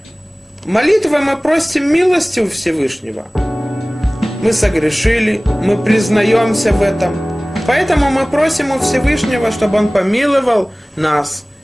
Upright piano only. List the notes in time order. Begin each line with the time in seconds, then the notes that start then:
3.35 B2 A3 C#4 D4 F#4
5.47 B2 A3 C#4 D4 F#4
5.90 G#4 B4
6.13 E4 G#4
6.30 D4 F#4
6.54 B3 D4
6.70 E2 G#3 B3 D4 F#4
8.79 E2 G#3 B3 D4 F#4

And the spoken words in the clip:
Молитвой мы просим милости у Всевышнего. Мы согрешили, мы признаемся в этом. Поэтому мы просим у Всевышнего, чтобы Он помиловал нас